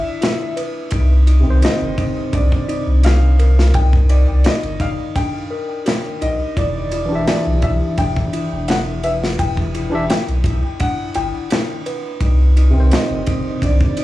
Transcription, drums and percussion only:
0.22 snare, ride
0.57 ride
0.91 kick, ride
1.27 ride
1.62 snare, ride
1.98 kick, ride
2.33 kick, ride
2.52 kick
2.69 ride
3.03 snare, ride
3.39 ride
3.59 snare
3.74 kick, ride
3.93 kick
4.09 ride
4.44 snare, ride
4.63 ride
4.80 kick, ride
5.16 kick, ride
5.86 snare, ride
6.22 ride
6.57 kick, ride
6.91 ride
7.27 snare, ride
7.62 kick, ride
7.98 kick, ride
8.17 kick
8.33 ride
8.68 snare, ride
9.03 ride
9.23 snare
9.39 kick, ride
9.57 kick
9.75 ride
10.10 snare, ride
10.28 ride
10.44 kick, ride
10.80 kick, ride
11.14 ride
11.50 snare, ride
11.86 ride
12.21 kick, ride
12.57 ride
12.91 snare, ride
13.27 kick, ride
13.62 kick, ride
13.81 kick
13.97 ride

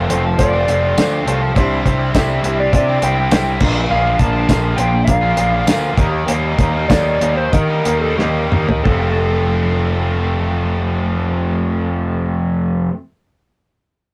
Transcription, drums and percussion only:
0.10 closed hi-hat
0.39 kick, closed hi-hat
0.68 closed hi-hat
0.98 snare, closed hi-hat, tambourine
1.28 closed hi-hat
1.56 kick, closed hi-hat
1.86 kick, closed hi-hat
2.15 kick, snare, closed hi-hat, tambourine
2.44 closed hi-hat
2.73 kick, closed hi-hat
3.02 closed hi-hat
3.31 snare, closed hi-hat, tambourine
3.60 kick, crash
4.19 kick, closed hi-hat
4.49 kick, snare, closed hi-hat, tambourine
4.78 closed hi-hat
5.08 kick, closed hi-hat
5.37 closed hi-hat
5.67 snare, closed hi-hat, tambourine
5.98 kick, closed hi-hat
6.28 closed hi-hat
6.59 kick, closed hi-hat
6.90 kick, snare, closed hi-hat, tambourine
7.21 closed hi-hat
7.53 kick, closed hi-hat
7.85 closed hi-hat
8.19 snare
8.52 mid tom
8.69 floor tom
8.85 kick

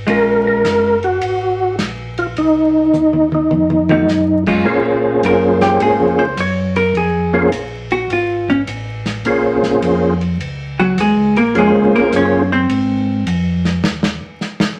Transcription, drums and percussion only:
0.08 ride
0.65 snare, hi-hat pedal, ride
1.03 ride
1.21 ride
1.79 snare, hi-hat pedal, ride
2.18 ride
2.37 ride
2.94 hi-hat pedal, mid tom
3.13 mid tom
3.32 mid tom
3.51 mid tom
3.70 mid tom
3.89 mid tom
4.08 snare, hi-hat pedal
4.47 kick, crash
5.23 hi-hat pedal, ride
5.61 snare, ride
5.80 ride
6.37 hi-hat pedal, ride
6.76 ride
6.95 ride
7.52 hi-hat pedal, ride
7.91 ride
8.10 ride
8.48 kick
8.67 hi-hat pedal, ride
9.06 snare, ride
9.25 ride
9.63 snare
9.82 hi-hat pedal, ride
10.21 ride
10.40 ride
10.98 hi-hat pedal, ride
11.36 ride
11.55 ride
12.12 hi-hat pedal, ride
12.70 ride
13.27 hi-hat pedal, ride
13.65 snare, ride
13.84 snare
14.03 snare
14.41 snare, hi-hat pedal
14.60 snare

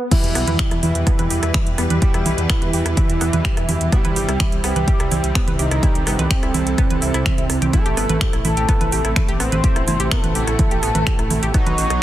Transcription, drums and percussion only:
0.11 kick, closed hi-hat, crash, low conga
0.24 closed hi-hat
0.35 cross-stick, open hi-hat
0.48 closed hi-hat, low conga
0.59 finger snap, kick, closed hi-hat
0.71 cross-stick, closed hi-hat
0.83 open hi-hat, low conga
0.95 closed hi-hat
1.07 kick, cross-stick, closed hi-hat
1.19 closed hi-hat, low conga
1.30 open hi-hat
1.43 cross-stick, closed hi-hat
1.54 finger snap, kick, closed hi-hat, low conga
1.67 closed hi-hat
1.78 cross-stick, open hi-hat
1.90 closed hi-hat, low conga
2.02 kick, closed hi-hat
2.14 cross-stick, closed hi-hat
2.26 open hi-hat, low conga
2.38 closed hi-hat
2.50 finger snap, kick, cross-stick, closed hi-hat
2.62 closed hi-hat, low conga
2.73 open hi-hat
2.86 cross-stick, closed hi-hat
2.97 kick, closed hi-hat, low conga
3.10 closed hi-hat
3.21 cross-stick, open hi-hat
3.33 closed hi-hat, low conga
3.45 finger snap, kick, closed hi-hat
3.57 cross-stick, closed hi-hat
3.69 open hi-hat, low conga
3.81 closed hi-hat
3.92 kick, cross-stick, closed hi-hat
4.05 closed hi-hat, low conga
4.16 open hi-hat
4.29 cross-stick, closed hi-hat
4.40 finger snap, kick, closed hi-hat, low conga
4.52 closed hi-hat
4.64 cross-stick, open hi-hat
4.76 closed hi-hat, low conga
4.88 kick, closed hi-hat
5.00 cross-stick, closed hi-hat
5.12 open hi-hat, low conga
5.24 closed hi-hat
5.35 finger snap, kick, cross-stick, closed hi-hat
5.48 closed hi-hat, low conga
5.59 open hi-hat
5.71 cross-stick, closed hi-hat
5.83 kick, closed hi-hat, low conga
5.95 closed hi-hat
6.07 cross-stick, open hi-hat
6.19 closed hi-hat, low conga
6.31 finger snap, kick, closed hi-hat
6.43 cross-stick, closed hi-hat
6.54 open hi-hat, low conga
6.67 closed hi-hat
6.78 kick, cross-stick, closed hi-hat
6.90 closed hi-hat, low conga
7.02 open hi-hat
7.14 cross-stick, closed hi-hat
7.26 finger snap, kick, closed hi-hat, low conga
7.38 closed hi-hat
7.50 cross-stick, open hi-hat
7.62 closed hi-hat, low conga
7.73 kick, closed hi-hat, low conga
7.86 closed hi-hat
7.97 cross-stick, open hi-hat
8.09 closed hi-hat, low conga
8.21 finger snap, kick, closed hi-hat
8.33 cross-stick, closed hi-hat
8.45 open hi-hat, low conga
8.57 closed hi-hat
8.69 kick, cross-stick, closed hi-hat
8.81 closed hi-hat, low conga
8.92 open hi-hat
9.05 cross-stick, closed hi-hat
9.16 finger snap, kick, closed hi-hat, low conga
9.29 closed hi-hat
9.40 cross-stick, open hi-hat
9.52 closed hi-hat, low conga
9.64 kick, closed hi-hat
9.76 cross-stick, closed hi-hat
9.88 open hi-hat, low conga
10.00 closed hi-hat
10.11 finger snap, kick, cross-stick, closed hi-hat
10.24 closed hi-hat, low conga
10.35 open hi-hat
10.47 cross-stick, closed hi-hat
10.59 kick, closed hi-hat, low conga
10.71 closed hi-hat
10.83 cross-stick, open hi-hat
10.95 closed hi-hat, low conga
11.07 finger snap, kick, closed hi-hat
11.19 cross-stick, closed hi-hat
11.30 open hi-hat, low conga
11.43 closed hi-hat
11.54 kick, cross-stick, closed hi-hat
11.66 closed hi-hat, low conga
11.78 open hi-hat
11.90 cross-stick, closed hi-hat

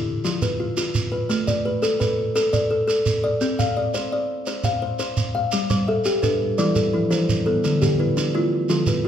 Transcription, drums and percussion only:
0.25 shekere
0.42 shekere
0.77 shekere
0.95 shekere
1.30 shekere
1.48 shekere
1.83 shekere
2.01 shekere
2.36 shekere
2.53 shekere
2.89 shekere
3.06 shekere
3.41 shekere
3.59 shekere
3.94 shekere
4.46 shekere
4.64 shekere
4.99 shekere
5.17 shekere
5.52 shekere
5.70 shekere
6.05 shekere
6.23 shekere
6.58 shekere
6.76 shekere
7.12 shekere
7.29 shekere
7.64 shekere
7.82 shekere
8.17 shekere
8.69 shekere
8.86 shekere

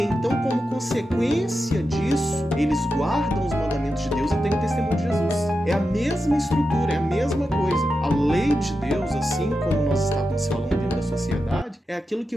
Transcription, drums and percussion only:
0.12 high conga
0.30 low bongo, high conga
0.51 high bongo
0.71 high bongo, high conga
0.90 high bongo, high conga
1.11 high conga, low conga
1.31 high bongo, high conga, low conga
1.51 high bongo, high conga
1.71 high bongo, low bongo, high conga
1.91 high bongo, high conga
2.11 high bongo, high conga
2.32 high bongo, high conga
2.51 high bongo, high conga
2.72 high conga
2.91 high bongo, high conga
3.11 high bongo, high conga
3.31 high bongo, low bongo, high conga
3.51 high bongo, high conga
3.71 high bongo, high conga
3.91 high bongo, high conga
4.11 high bongo, high conga
4.31 high conga, low conga
4.52 high bongo, high conga, low conga
4.72 high bongo, high conga
4.92 high bongo, low bongo, high conga
5.12 high bongo, high conga
5.31 high bongo, high conga
5.51 high bongo, high conga
5.71 high bongo, high conga
5.92 high conga
6.11 high bongo, high conga
6.30 high bongo, high conga
6.51 high bongo, low bongo, high conga
6.71 high bongo, high conga
6.91 high bongo, high conga
7.11 high bongo, high conga
7.31 high bongo, high conga
7.52 high conga, low conga
7.71 high bongo, high conga, low conga
7.91 high bongo, high conga
8.11 high bongo, low bongo, high conga
8.30 high bongo, high conga
8.51 high bongo, high conga
8.71 high bongo, high conga
8.91 high bongo, high conga
9.11 high conga
9.31 high bongo, high conga
9.51 high bongo, high conga
9.71 high bongo, low bongo, high conga
9.91 high bongo, high conga
10.12 high bongo
10.31 high bongo, high conga
10.50 high bongo, high conga
10.71 high conga, low conga
10.91 high bongo, high conga, low conga
11.11 high bongo, high conga
11.31 high bongo, low bongo, high conga
11.51 high bongo, high conga

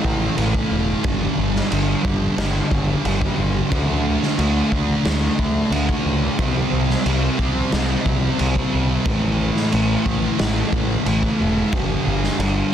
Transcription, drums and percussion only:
0.04 kick
0.38 crash
0.55 kick
1.04 kick, crash
1.56 snare
1.72 crash
2.05 kick
2.38 snare, crash
2.71 kick
3.05 crash
3.22 kick
3.72 kick, crash
4.23 snare
4.39 crash
4.72 kick
5.05 snare, crash
5.39 kick
5.72 crash
5.89 kick
6.39 kick, crash
6.90 snare
7.06 crash
7.39 kick
7.72 snare, crash
8.06 kick
8.39 crash
8.56 kick
9.05 kick, crash
9.56 snare
9.72 crash
10.06 kick
10.39 snare, crash
10.73 kick
11.06 crash
11.23 kick
11.73 kick, crash
12.24 snare
12.40 crash

